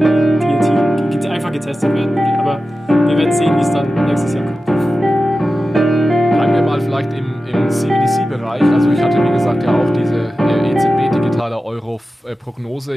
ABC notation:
X:1
M:4/4
L:1/16
Q:"Swing 16ths" 1/4=84
K:Eb
V:1 name="Clean electric guitar"
E2 F3 z6 z G2 z2 | D2 F3 z6 z G2 z2 | E2 F3 z6 z G2 z2 | D2 F3 z6 z G2 z2 |]
V:2 name="Grand piano" clef=bass
[B,,E,G,d]3 [B,,E,G,D] [B,,E,G,D]6 [B,,E,G,D]6 | [E,,B,,F,G,D]3 [E,,B,,F,G,D]3 [E,,B,,F,G,D]3 z [E,,B,,F,G,D]4 [E,,B,,F,G,D]2 | [B,,E,G,d]3 [B,,E,G,D] [B,,E,G,D]6 [B,,E,G,D]6 | [E,,B,,F,G,D]3 [E,,B,,F,G,D]3 [E,,B,,F,G,D]3 z [E,,B,,F,G,D]4 [E,,B,,F,G,D]2 |]